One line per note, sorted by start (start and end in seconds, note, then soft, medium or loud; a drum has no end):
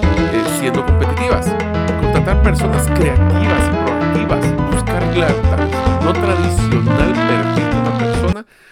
0.02 0.13 E2 medium
0.02 0.20 D4 medium
0.02 0.12 E4 medium
0.02 0.12 G#4 loud
0.02 0.12 B4 medium
0.02 cowbell loud
0.02 high conga loud
0.02 high timbale medium
0.02 claves loud
0.17 0.28 E2 loud
0.17 0.27 E4 loud
0.17 0.32 E4 medium
0.17 0.27 G#4 medium
0.17 0.27 B4 loud
0.17 cowbell loud
0.17 high conga loud
0.17 high timbale loud
0.17 long guiro loud
0.17 claves loud
0.33 0.49 E4 loud
0.46 0.69 E3 medium
0.46 0.63 D4 medium
0.46 0.70 E4 medium
0.46 0.70 E5 medium
0.46 high bongo medium
0.46 high conga soft
0.60 0.77 C4 medium
0.60 high conga soft
0.60 high timbale medium
0.74 0.98 B3 medium
0.74 0.92 B3 medium
0.74 0.98 B4 medium
0.74 0.98 B5 medium
0.74 high bongo medium
0.74 high conga medium
0.74 high timbale medium
0.74 low timbale medium
0.74 claves medium
0.88 1.28 E2 medium
0.88 1.04 A3 medium
0.88 high conga soft
0.88 high timbale medium
1.03 1.15 A3 medium
1.03 1.11 B3 medium
1.03 1.15 A4 medium
1.03 1.15 A5 medium
1.03 high bongo medium
1.03 high conga soft
1.17 1.40 B3 medium
1.17 1.48 B3 medium
1.17 1.40 B4 medium
1.17 1.41 B5 medium
1.17 high conga soft
1.17 high timbale medium
1.17 claves medium
1.31 1.97 E2 medium
1.31 high bongo medium
1.31 low bongo medium
1.31 high conga soft
1.31 high timbale medium
1.31 low timbale medium
1.46 1.69 G#3 medium
1.46 1.60 A3 medium
1.46 1.69 G#4 medium
1.46 1.69 G#5 medium
1.46 high conga medium
1.60 2.01 G#3 medium
1.60 high bongo medium
1.60 high conga soft
1.60 high timbale loud
1.60 claves medium
1.74 1.97 E3 medium
1.74 1.97 E4 medium
1.74 1.98 E5 medium
1.74 high bongo soft
1.74 high conga soft
1.88 high bongo medium
1.88 high conga medium
1.88 high timbale medium
1.88 low timbale medium
2.02 2.29 B1 medium
2.02 2.26 G#3 medium
2.02 2.47 G#3 medium
2.02 2.26 G#4 medium
2.02 2.26 G#5 medium
2.02 high bongo soft
2.02 high conga soft
2.16 high bongo medium
2.16 high conga soft
2.16 low conga medium
2.16 high timbale loud
2.16 claves medium
2.30 2.43 C2 medium
2.30 2.54 B3 medium
2.30 2.54 B4 medium
2.30 2.54 B5 medium
2.30 high conga soft
2.30 low conga medium
2.44 3.10 D2 medium
2.44 2.59 B3 medium
2.44 high bongo medium
2.44 low bongo medium
2.44 high conga medium
2.44 high timbale medium
2.44 low timbale medium
2.59 2.71 F3 medium
2.59 2.73 A3 medium
2.59 2.71 F4 medium
2.59 2.71 F5 medium
2.59 high bongo soft
2.59 high timbale medium
2.59 claves medium
2.73 2.97 D3 medium
2.73 2.81 B3 medium
2.73 2.97 D4 medium
2.73 2.98 D5 medium
2.73 high bongo medium
2.73 high conga soft
2.87 3.04 D4 medium
2.87 high conga soft
2.87 high timbale medium
3.01 3.16 B3 medium
3.01 3.25 B3 medium
3.01 3.26 B4 medium
3.01 3.26 B5 medium
3.01 high bongo medium
3.01 high conga medium
3.01 high timbale medium
3.01 low timbale medium
3.01 claves medium
3.15 3.55 F2 medium
3.15 3.30 D4 medium
3.15 high conga soft
3.15 high timbale medium
3.30 3.42 F3 medium
3.30 3.44 D4 loud
3.30 3.42 F4 medium
3.30 3.42 F5 medium
3.30 high bongo medium
3.30 high conga soft
3.44 3.68 B3 medium
3.44 3.76 D4 loud
3.44 3.68 B4 medium
3.44 3.68 B5 medium
3.44 high conga soft
3.44 high timbale medium
3.44 claves medium
3.58 4.24 E2 medium
3.58 high bongo medium
3.58 low bongo medium
3.58 high conga soft
3.58 high timbale medium
3.58 low timbale medium
3.72 3.96 G#3 medium
3.72 3.89 E4 medium
3.72 3.96 G#4 medium
3.72 3.97 G#5 medium
3.72 high conga medium
3.87 4.30 D4 loud
3.87 high bongo medium
3.87 high conga soft
3.87 high timbale loud
3.87 claves medium
4.01 4.24 E3 medium
4.01 4.25 E4 medium
4.01 4.25 E5 medium
4.01 high bongo soft
4.01 high conga soft
4.15 high bongo medium
4.15 high conga loud
4.15 high timbale medium
4.15 low timbale medium
4.29 4.56 B1 loud
4.29 4.53 G#3 medium
4.29 4.70 D4 medium
4.29 4.53 G#4 medium
4.29 4.53 G#5 medium
4.29 high bongo soft
4.29 high conga soft
4.43 high bongo medium
4.43 high conga soft
4.43 low conga medium
4.43 high timbale medium
4.43 claves medium
4.58 4.71 B1 medium
4.58 4.81 B3 medium
4.58 4.82 B4 medium
4.58 4.82 B5 medium
4.58 high conga soft
4.58 low conga medium
4.71 5.38 A1 medium
4.71 4.80 B3 medium
4.71 high bongo medium
4.71 low bongo medium
4.71 high conga medium
4.71 high timbale medium
4.71 low timbale medium
4.86 4.99 G3 medium
4.86 4.93 A3 medium
4.86 4.99 G4 medium
4.86 4.99 G5 medium
4.86 high bongo soft
4.86 high conga soft
4.86 high timbale medium
4.86 claves medium
5.01 5.24 E3 medium
5.01 5.14 B3 loud
5.01 5.24 E4 medium
5.01 5.25 E5 medium
5.01 high bongo medium
5.01 high conga soft
5.01 long guiro medium
5.15 5.31 C4 loud
5.15 high conga soft
5.15 high timbale medium
5.29 5.43 A3 medium
5.29 5.53 A3 medium
5.29 5.53 A4 medium
5.29 5.53 A5 medium
5.29 high bongo medium
5.29 high conga loud
5.29 high timbale medium
5.29 low timbale medium
5.29 short guiro medium
5.29 claves medium
5.43 5.83 E2 medium
5.43 5.57 C4 medium
5.43 high conga soft
5.43 high timbale medium
5.43 short guiro medium
5.58 5.70 G3 medium
5.58 5.64 D4 loud
5.58 5.70 G4 medium
5.58 5.70 G5 medium
5.58 high bongo medium
5.58 high conga soft
5.58 long guiro medium
5.72 5.96 A3 medium
5.72 6.03 C4 loud
5.72 5.96 A4 medium
5.72 5.96 A5 medium
5.72 high conga soft
5.72 high timbale loud
5.72 claves medium
5.85 6.52 F2 medium
5.85 high bongo medium
5.85 low bongo medium
5.85 high conga soft
5.85 high timbale medium
5.85 low timbale medium
5.85 short guiro medium
6.01 6.24 A3 medium
6.01 6.15 E4 loud
6.01 6.24 A4 medium
6.01 6.24 A5 medium
6.01 high conga medium
6.01 short guiro medium
6.15 6.55 F4 loud
6.15 high bongo medium
6.15 high conga soft
6.15 high timbale medium
6.15 long guiro medium
6.15 claves medium
6.29 6.52 F3 medium
6.29 6.53 F4 medium
6.29 6.53 F5 loud
6.29 high bongo soft
6.29 high conga soft
6.44 high bongo medium
6.44 high conga medium
6.44 high timbale medium
6.44 low timbale medium
6.44 short guiro medium
6.57 6.97 A2 medium
6.57 6.81 A3 medium
6.57 6.82 A4 medium
6.57 6.82 A5 medium
6.57 high bongo soft
6.57 short guiro medium
6.72 high bongo medium
6.72 high conga soft
6.72 low conga medium
6.72 high timbale loud
6.72 long guiro medium
6.72 claves medium
6.86 7.10 C4 medium
6.86 7.14 D4 loud
6.86 7.10 C5 medium
6.86 7.10 C6 medium
6.86 high conga soft
6.86 low conga medium
7.00 7.66 A#2 loud
7.00 high bongo medium
7.00 low bongo medium
7.00 high conga medium
7.00 high timbale medium
7.00 low timbale medium
7.00 short guiro medium
7.13 7.26 A3 medium
7.13 7.42 E4 loud
7.13 7.26 A4 medium
7.13 7.26 A5 medium
7.13 high bongo soft
7.13 high conga soft
7.13 high timbale medium
7.13 short guiro medium
7.13 claves medium
7.28 7.52 F3 medium
7.28 7.52 F4 medium
7.28 7.52 F5 medium
7.28 high bongo medium
7.28 high conga soft
7.28 long guiro medium
7.42 7.59 E4 loud
7.42 high conga soft
7.42 high timbale medium
7.56 7.80 A#3 medium
7.56 7.74 D4 loud
7.56 7.81 A#4 medium
7.56 7.81 A#5 medium
7.56 high bongo medium
7.56 high conga loud
7.56 high timbale medium
7.56 low timbale medium
7.56 short guiro medium
7.56 claves medium
7.71 8.11 A#2 medium
7.71 8.03 C4 medium
7.71 high conga soft
7.71 high timbale medium
7.71 short guiro medium
7.84 7.98 A3 medium
7.84 7.98 A4 medium
7.84 7.98 A5 medium
7.84 high bongo medium
7.84 high conga soft
7.84 long guiro medium
7.99 8.23 A#3 medium
7.99 8.29 A#3 loud
7.99 8.23 A#4 medium
7.99 8.23 A#5 medium
7.99 high conga soft
7.99 high timbale medium
7.99 claves medium
8.13 8.33 E2 loud
8.13 high bongo medium
8.13 low bongo medium
8.13 high conga soft
8.13 high timbale medium
8.13 low timbale medium
8.13 short guiro medium
8.28 8.33 G#3 medium
8.28 8.33 G#4 medium
8.28 8.33 G#5 medium
8.28 high conga medium
8.28 short guiro medium